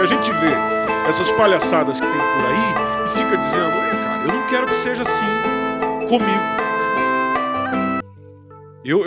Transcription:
0.00 0.11 C#5 soft
0.00 0.33 D5 medium
0.09 2.35 A2 medium
0.09 0.48 E4 medium
0.09 0.48 A4 medium
0.09 0.49 C5 medium
0.09 0.47 E5 medium
0.09 0.49 A5 medium
0.09 bombo rim soft
0.09 bombo low medium
0.29 0.49 E5 medium
0.29 bombo rim soft
0.47 0.85 E4 medium
0.47 0.68 E4 medium
0.47 0.68 A4 medium
0.47 0.67 E5 medium
0.47 0.89 E5 medium
0.47 0.68 A5 medium
0.47 bombo rim medium
0.69 0.86 E4 soft
0.69 0.87 A4 soft
0.69 0.87 A5 medium
0.84 1.25 E4 medium
0.84 1.23 A4 soft
0.84 1.25 A4 medium
0.84 1.25 C5 medium
0.84 1.63 C5 medium
0.84 1.25 E5 medium
0.84 bombo rim soft
0.84 bombo low medium
0.89 1.26 A5 medium
1.05 bombo rim medium
1.25 1.62 E4 medium
1.25 1.44 E4 medium
1.25 1.43 A4 medium
1.25 1.44 E5 medium
1.25 1.43 A5 medium
1.44 1.61 E4 soft
1.44 1.61 A4 soft
1.44 1.62 A5 medium
1.62 2.00 C4 soft
1.62 2.00 E4 medium
1.62 2.01 A4 medium
1.62 2.00 C5 medium
1.62 2.00 E5 medium
1.62 2.01 A5 medium
1.62 bombo rim medium
1.62 bombo low medium
2.01 2.20 E4 medium
2.01 2.38 E4 medium
2.01 2.20 A4 medium
2.01 2.80 C5 medium
2.01 2.20 E5 medium
2.01 2.18 A5 medium
2.19 2.38 E4 soft
2.19 2.39 A4 soft
2.19 2.38 A5 medium
2.19 bombo rim soft
2.38 4.63 A2 medium
2.38 2.77 E4 medium
2.38 2.77 A4 medium
2.38 2.77 C5 medium
2.38 2.76 E5 medium
2.38 2.77 A5 medium
2.38 bombo low medium
2.76 2.96 E4 medium
2.76 2.96 A4 medium
2.76 3.13 D5 medium
2.76 2.96 E5 soft
2.76 2.96 A5 medium
2.76 bombo rim medium
2.96 3.15 E4 soft
2.96 3.15 A4 soft
2.96 3.15 A5 soft
2.96 bombo rim soft
3.14 3.88 A3 soft
3.14 3.89 C4 soft
3.14 3.89 E4 soft
3.14 3.52 E4 medium
3.14 3.52 A4 medium
3.14 3.53 C5 medium
3.14 3.50 E5 loud
3.14 3.51 E5 medium
3.14 3.53 A5 medium
3.14 bombo low medium
3.52 3.72 E4 medium
3.52 3.72 A4 medium
3.52 3.72 E5 medium
3.52 4.25 E5 loud
3.52 3.71 A5 medium
3.52 bombo rim medium
3.72 3.92 E4 soft
3.72 3.92 A4 soft
3.72 3.91 A5 medium
3.91 4.65 A3 soft
3.91 4.65 C4 soft
3.91 4.65 E4 medium
3.91 4.29 E4 medium
3.91 4.29 A4 medium
3.91 4.30 C5 medium
3.91 4.29 E5 medium
3.91 4.30 A5 medium
3.91 bombo low medium
4.28 4.48 E4 medium
4.28 4.49 A4 medium
4.28 4.64 C5 medium
4.28 4.48 E5 medium
4.28 4.49 A5 medium
4.28 bombo rim medium
4.50 4.69 E4 soft
4.50 4.68 A4 soft
4.50 4.68 A5 soft
4.67 6.92 E2 medium
4.67 4.83 A4 medium
4.67 5.07 A4 medium
4.67 5.07 C5 medium
4.67 5.06 E5 medium
4.67 5.07 A5 medium
4.67 bombo low medium
4.71 5.06 E4 medium
5.06 5.25 E4 medium
5.06 5.90 A4 loud
5.06 5.25 A4 medium
5.06 5.25 E5 medium
5.06 5.25 A5 medium
5.06 bombo rim medium
5.25 5.43 E4 soft
5.25 5.43 A4 soft
5.25 5.43 A5 medium
5.25 bombo rim soft
5.43 6.18 A3 soft
5.43 6.18 C4 soft
5.43 5.80 E4 medium
5.43 6.18 E4 soft
5.43 5.80 A4 medium
5.43 5.81 C5 medium
5.43 5.79 E5 medium
5.43 5.81 A5 medium
5.43 bombo low medium
5.80 6.00 E4 medium
5.80 6.00 A4 medium
5.80 6.00 E5 medium
5.80 6.00 A5 medium
5.80 bombo rim medium
6.01 6.18 E4 soft
6.01 6.18 A4 soft
6.01 6.19 A5 medium
6.19 6.94 A3 soft
6.19 6.94 C4 soft
6.19 6.58 E4 medium
6.19 6.94 E4 soft
6.19 6.58 A4 medium
6.19 6.60 A4 medium
6.19 6.57 C5 medium
6.19 6.57 E5 medium
6.19 6.58 A5 medium
6.19 bombo low medium
6.58 6.77 E4 medium
6.58 6.77 A4 medium
6.58 7.38 C5 medium
6.58 6.77 E5 medium
6.58 6.76 A5 medium
6.58 bombo rim medium
6.77 6.95 E4 soft
6.77 6.97 A4 soft
6.77 6.96 A5 medium
6.95 8.00 C3 medium
6.95 7.33 E4 medium
6.95 7.34 G4 medium
6.95 7.34 C5 medium
6.95 7.33 E5 medium
6.95 7.34 G5 medium
6.95 bombo low medium
7.34 7.53 E4 medium
7.34 7.54 C5 medium
7.34 7.67 D5 medium
7.34 7.53 E5 medium
7.34 7.53 G5 medium
7.34 bombo rim medium
7.54 7.72 E4 soft
7.54 7.73 C5 soft
7.54 7.73 G5 soft
7.54 bombo rim soft
7.66 7.75 G5 medium
7.72 8.00 G3 soft
7.72 8.00 C4 soft
7.72 8.00 E4 soft
7.72 8.00 E4 medium
7.72 8.00 G4 medium
7.72 8.00 C5 medium
7.72 8.00 E5 loud
7.72 8.00 E5 medium
7.72 8.00 G5 medium
7.72 bombo low medium

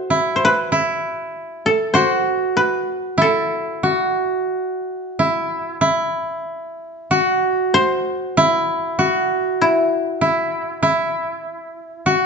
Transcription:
0.00 0.97 F#4 medium
0.00 1.09 A4 medium
0.00 0.35 C5 medium
0.00 0.92 E5 medium
0.10 0.72 E4 medium
0.36 0.51 C5 medium
0.45 2.00 B4 medium
0.72 2.98 E4 medium
1.66 3.21 A4 medium
1.94 3.83 F#4 medium
1.94 2.63 C5 medium
2.57 4.34 B4 medium
3.18 5.19 E4 medium
3.18 5.15 A4 medium
3.83 5.94 F#4 medium
5.19 5.81 E4 medium
5.81 8.07 E4 medium
7.11 8.98 F#4 medium
7.74 9.56 C5 medium
8.37 10.21 E4 medium
8.99 11.10 F#4 medium
9.61 11.88 E4 medium
10.21 10.82 E4 medium
10.83 12.26 E4 medium
12.06 12.26 F#4 medium

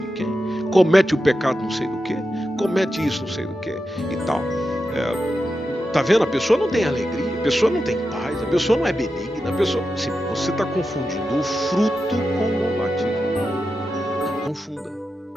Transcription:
0.00 1.10 D2 soft
0.00 0.18 A2 soft
0.00 1.16 A3 soft
0.00 1.16 B3 soft
0.00 0.21 G#4 medium
0.18 0.56 A2 soft
0.18 0.84 F#4 medium
0.18 1.14 D5 soft
0.18 0.67 B5 soft
0.42 0.80 F#4 soft
0.66 1.04 D5 soft
0.66 1.11 A5 soft
0.89 1.27 F#4 soft
1.12 3.94 D2 soft
1.12 2.11 E4 medium
1.12 2.56 F#5 soft
1.12 3.61 A5 soft
1.37 1.75 A3 soft
1.60 1.98 A2 soft
1.84 2.22 A3 soft
2.08 2.46 A2 soft
2.08 3.52 D4 soft
2.31 2.70 A3 soft
2.55 2.79 B3 soft
2.55 3.06 E5 soft
2.79 3.18 A3 soft
3.03 3.41 A2 soft
3.03 3.98 D5 soft
3.26 3.65 F#4 soft
3.50 3.88 D5 soft
3.74 3.97 F#4 soft
3.96 6.67 E2 soft
3.96 9.39 A3 soft
3.96 9.39 E4 soft
3.96 4.40 A4 soft
3.96 10.26 B4 soft
3.96 4.92 C#5 medium
3.96 9.38 B5 soft
3.96 triangle soft
4.43 4.90 B4 soft
4.89 7.80 B2 soft
4.89 5.36 G#4 soft
4.89 5.82 B4 soft
5.36 5.81 F#4 soft
5.81 6.72 E4 soft
5.81 6.71 C#5 medium
6.71 9.39 E2 soft
6.71 7.61 G#4 soft
6.71 8.09 B4 medium
7.63 9.43 A3 soft
7.63 8.53 F#4 soft
8.07 8.54 A4 medium
8.53 8.99 E4 soft
8.53 8.98 B4 medium
8.99 9.43 G#4 soft
9.42 12.07 F#2 soft
9.42 14.47 C#3 soft
9.42 14.47 F#4 medium
9.42 10.32 F#4 soft
9.42 10.76 C#5 medium
9.42 14.47 F#5 soft
10.31 13.18 C#3 soft
10.31 10.76 E4 soft
10.31 14.47 A4 soft
10.75 11.20 F#4 medium
10.75 11.22 D5 medium
11.20 12.11 A4 medium
11.20 12.11 C#5 medium
12.11 14.47 F#2 soft
12.11 12.56 G#4 medium
12.11 13.46 B4 medium
12.57 13.01 F#4 soft
12.99 14.47 A3 soft
12.99 13.44 E4 soft
13.44 13.89 F#4 medium
13.44 13.90 A4 medium
13.88 14.33 A4 medium
13.88 14.47 C#5 medium
14.33 14.47 G#4 medium

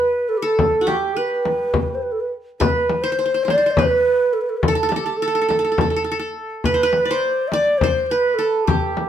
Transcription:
0.00 0.30 B4 medium
0.00 0.81 B4 medium
0.29 0.39 A4 medium
0.37 0.46 G4 medium
0.42 1.60 A4 medium
0.42 0.90 A4 medium
0.59 frame drum medium
0.81 0.93 F#4 medium
0.87 2.12 G4 medium
0.87 1.20 G4 medium
0.87 frame drum medium
1.16 2.26 B4 medium
1.16 1.96 B4 medium
1.45 frame drum medium
1.74 frame drum medium
1.95 2.04 C5 medium
2.02 2.13 B4 medium
2.12 2.22 A4 medium
2.20 2.30 B4 medium
2.60 3.04 B4 medium
2.60 3.10 B4 medium
2.60 frame drum medium
2.89 frame drum medium
3.02 3.45 C5 medium
3.02 3.12 C5 medium
3.12 3.18 C5 medium
3.19 3.25 C5 medium
3.26 3.34 C5 soft
3.34 3.44 C5 medium
3.43 3.50 C5 soft
3.43 3.73 D5 medium
3.48 3.57 C5 medium
3.48 frame drum medium
3.58 3.66 C5 medium
3.66 3.85 C5 medium
3.71 4.35 B4 loud
3.77 4.88 B4 medium
3.77 frame drum medium
4.33 4.43 A4 medium
4.41 4.51 B4 medium
4.49 4.59 A4 medium
4.57 4.64 B4 medium
4.63 4.92 A4 medium
4.63 frame drum medium
4.68 4.75 A4 medium
4.75 4.83 A4 medium
4.83 4.88 A4 medium
4.89 5.19 G4 medium
4.89 4.96 A4 medium
4.89 frame drum medium
4.96 5.05 A4 medium
5.06 5.22 A4 medium
5.17 6.34 A4 medium
5.22 5.27 A4 medium
5.28 5.35 A4 medium
5.35 5.41 A4 medium
5.42 5.48 A4 soft
5.49 5.59 A4 medium
5.49 frame drum medium
5.59 5.64 A4 medium
5.65 5.71 A4 soft
5.72 5.80 A4 soft
5.78 5.90 A4 medium
5.78 frame drum medium
5.90 5.96 A4 soft
5.96 6.04 A4 medium
6.04 6.11 A4 soft
6.12 6.19 A4 medium
6.19 7.37 A4 medium
6.64 7.05 B4 medium
6.64 6.80 B4 medium
6.64 frame drum medium
6.74 6.89 C5 medium
6.83 7.17 B4 medium
6.93 frame drum medium
7.05 7.49 C5 medium
7.05 7.53 D5 medium
7.11 7.83 C5 medium
7.48 7.54 E5 medium
7.48 frame drum medium
7.53 7.80 D5 loud
7.53 8.52 D5 medium
7.78 8.06 C5 medium
7.78 frame drum medium
7.84 8.17 C5 medium
8.06 8.12 C5 medium
8.11 8.36 B4 medium
8.11 9.09 B4 medium
8.34 8.66 A4 medium
8.39 9.09 A4 medium
8.65 9.09 G4 medium
8.65 frame drum medium
8.97 frame drum medium

